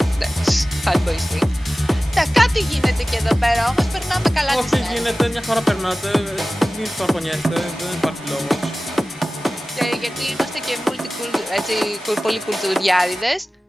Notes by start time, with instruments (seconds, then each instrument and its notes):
0.00 kick, snare, ride, shaker
0.12 detuned saw bass D2, shaker
0.24 detuned saw bass D2, open hi-hat, ride
0.36 detuned saw bass E2, snare, shaker
0.47 kick, ride, shaker
0.59 detuned saw bass D2, shaker
0.71 detuned saw bass D2, open hi-hat, ride
0.83 detuned saw bass D2, shaker
0.94 kick, snare, ride, shaker
1.07 detuned saw bass E2, snare, shaker
1.18 detuned saw bass E2, open hi-hat, ride
1.30 detuned saw bass E2, snare, shaker
1.42 kick, ride, shaker
1.54 detuned saw bass D2, shaker
1.65 detuned saw bass D2, open hi-hat, ride
1.78 detuned saw bass D2, shaker
1.89 kick, snare, ride, shaker
2.01 detuned saw bass D2, shaker
2.13 detuned saw bass D2, open hi-hat, ride
2.25 detuned saw bass D2, shaker
2.36 kick, ride, shaker
2.49 detuned saw bass D2, shaker
2.60 detuned saw bass D2, open hi-hat
2.72 detuned saw bass D2, shaker
2.83 kick, snare, ride, shaker
2.96 detuned saw bass D2, shaker
3.07 detuned saw bass D2, snare, open hi-hat, ride
3.19 detuned saw bass D2, ride, shaker
3.30 kick, ride, shaker
3.43 detuned saw bass G1, shaker
3.55 detuned saw bass G1, open hi-hat, ride
3.67 detuned saw bass G1, shaker
3.78 kick, snare, ride, shaker
3.90 detuned saw bass G1, shaker
4.02 detuned saw bass G1, open hi-hat, ride
4.14 detuned saw bass A1, snare, shaker
4.25 kick, ride, shaker
4.38 detuned saw bass G1, shaker
4.49 detuned saw bass G1, open hi-hat, ride
4.61 detuned saw bass G1, shaker
4.72 kick, snare, ride, shaker
4.85 detuned saw bass A1, snare, shaker
4.96 detuned saw bass A1, open hi-hat, ride
5.08 detuned saw bass A1, snare, shaker
5.20 kick, ride, shaker
5.32 detuned saw bass G1, shaker
5.44 detuned saw bass G1, open hi-hat, ride
5.56 detuned saw bass G1, shaker
5.67 kick, snare, ride, shaker
5.79 detuned saw bass G1, shaker
5.91 detuned saw bass G1, open hi-hat, ride
6.03 detuned saw bass G1, shaker
6.14 kick, ride, shaker
6.27 detuned saw bass G1, shaker
6.38 detuned saw bass G1, snare, open hi-hat, ride
6.50 detuned saw bass G1, shaker
6.61 kick, snare, ride, shaker
6.74 detuned saw bass G1, shaker
6.85 detuned saw bass G1, snare, open hi-hat, ride
6.97 detuned saw bass G1, open hi-hat, ride, shaker
7.09 kick, ride, shaker
7.21 detuned saw bass D2, shaker
7.32 detuned saw bass D2, open hi-hat, ride
7.45 detuned saw bass D2, low conga, shaker
7.56 kick, snare, ride, shaker
7.68 detuned saw bass D2, shaker
7.79 detuned saw bass D2, open hi-hat, ride
7.91 detuned saw bass E2, snare, shaker
8.03 kick, ride, low conga, shaker
8.16 detuned saw bass D2, shaker
8.27 detuned saw bass D2, open hi-hat, ride
8.39 detuned saw bass D2, shaker
8.50 kick, snare, ride, shaker
8.63 detuned saw bass E2, snare, low conga, shaker
8.74 detuned saw bass E2, open hi-hat, ride
8.86 detuned saw bass E2, snare, shaker
8.98 kick, ride, shaker
9.10 detuned saw bass D2, shaker
9.21 detuned saw bass D2, open hi-hat, ride, low conga
9.34 detuned saw bass D2, shaker
9.45 kick, snare, ride, shaker
9.57 detuned saw bass D2, shaker
9.69 detuned saw bass D2, open hi-hat, ride
9.81 detuned saw bass D2, low conga, shaker
9.92 kick, ride, shaker
10.04 detuned saw bass D2, shaker
10.16 detuned saw bass D2, open hi-hat
10.28 detuned saw bass D2, shaker
10.40 kick, snare, ride, low conga, shaker
10.52 detuned saw bass D2, shaker
10.63 detuned saw bass D2, snare, open hi-hat, ride
10.75 detuned saw bass D2, ride, shaker
10.87 kick, ride, shaker
10.99 detuned saw bass G1, low conga, shaker
11.10 detuned saw bass G1, open hi-hat, ride
11.23 detuned saw bass G1, shaker
11.34 kick, snare, ride, shaker
11.46 detuned saw bass G1, shaker
11.58 detuned saw bass G1, snare, open hi-hat, ride, low conga
11.63 snare, ride
11.70 detuned saw bass A1, snare, ride, shaker
11.75 snare, ride
11.81 kick, ride, shaker
11.93 detuned saw bass G1, shaker
12.05 detuned saw bass G1, open hi-hat, ride
12.17 detuned saw bass G1, low conga, shaker
12.29 kick, ride, shaker
12.41 detuned saw bass A1, shaker
12.52 detuned saw bass A1, snare, open hi-hat, ride
12.64 detuned saw bass A1, snare, shaker
12.76 kick, ride, low conga, shaker
12.88 detuned saw bass G1, shaker
12.99 detuned saw bass G1, open hi-hat, ride
13.11 detuned saw bass G1, shaker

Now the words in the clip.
Εντάξει, Fatboy Slim. Τα κάτι γίνεται και εδώ πέρα, όμως περνάμε καλά Όχι, τις γίνεται, μια χαρά περνάτε, μην παραπονιέστε, δεν υπάρχει λόγος. Και γιατί είμαστε και έτσι, πολύ κουλτουριάριδες,